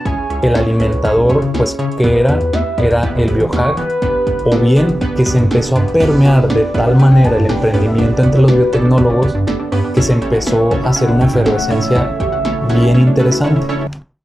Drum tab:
CC |----------------|----------------|----------------|x---------------|
HH |x-xxx-xxx-xxx-xx|x-xxx-xxx-xxx-xx|x-xxx-xxx-xxx-xx|x-x-x-x-x-x-x-o-|
SD |----o-------o---|----o-------o---|----o-------o---|----o-------o---|
BD |o-------o-o-----|o-----o-o-o-----|o-o-----o-o-----|o-----o---o-----|

CC |----------------|----------------|----------------|
HH |x-x-x-x-x-x-x-o-|x-x-x-x-x-x-x-o-|x-x-x-x---------|
SD |----o-------o---|----o-------o---|----o-----------|
BD |o-o-----o-o-----|o-----o---o-----|o-o-------------|